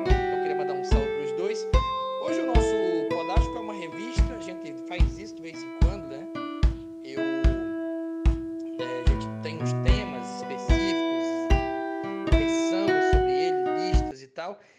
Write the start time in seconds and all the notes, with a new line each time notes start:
Already playing: G3
0.05 A2 F#4
0.10 G4, kick
0.91 A3 A4, kick
1.73 E2 C5, kick
2.28 E4
2.54 A3 A4, kick
3.11 B4
3.36 E2, kick
3.92 E4
4.16 G3, kick
4.98 E2, kick
5.54 E4
5.81 G3, kick
6.35 D4
6.63 E2, kick
7.17 E4
7.44 G3, kick
8.25 E2, kick
8.79 B4
9.05 A2, kick
9.60 B2
9.88 C3 G3 B3 B4, kick
10.42 B4
10.68 G3 E4, kick
11.50 C3 G4, kick
12.03 G3
12.27 G3 D#4
12.32 E4, kick
12.88 F#4
13.12 B2, kick
13.66 D#4
13.92 D#3, kick